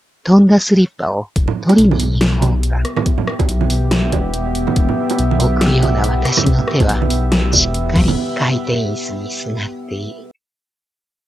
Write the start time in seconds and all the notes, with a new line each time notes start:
1.36 E1 B3 G4 E5, kick, closed hi-hat
1.48 low conga
1.69 closed hi-hat, high bongo
1.78 B1, closed hi-hat
1.91 high conga
2.00 B1, open hi-hat
2.21 snare, closed hi-hat
2.42 closed hi-hat, high bongo, high conga
2.63 closed hi-hat
2.85 cross-stick, closed hi-hat
2.97 cross-stick, high conga, low conga
3.06 kick, closed hi-hat
3.18 low conga
3.27 cross-stick
3.39 kick, closed hi-hat, high bongo
3.49 B1, closed hi-hat
3.61 high conga
3.70 B1, open hi-hat
3.91 snare, closed hi-hat
4.12 E1, kick, closed hi-hat, high bongo, high conga
4.34 closed hi-hat
4.55 E1, closed hi-hat
4.67 high conga, low conga
4.76 E1, kick, closed hi-hat
4.89 low conga
5.10 closed hi-hat, high bongo
5.19 B1, closed hi-hat
5.31 high conga
5.40 B1, open hi-hat
5.61 snare, closed hi-hat
5.83 closed hi-hat, high bongo, high conga
6.04 closed hi-hat
6.25 cross-stick, closed hi-hat
6.37 cross-stick, high conga, low conga
6.47 kick, closed hi-hat
6.58 low conga
6.68 cross-stick
6.80 kick, closed hi-hat, high bongo
6.89 B1, closed hi-hat
7.02 high conga
7.10 B1, open hi-hat
7.32 B1, snare, closed hi-hat
7.53 E1, kick, closed hi-hat, high bongo, high conga
7.74 closed hi-hat
7.95 E1, kick, crash
8.08 high conga, low conga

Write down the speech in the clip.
飛んだスリッパを取りに行こうか。臆病な私の手はしっかり回転椅子にすがっている。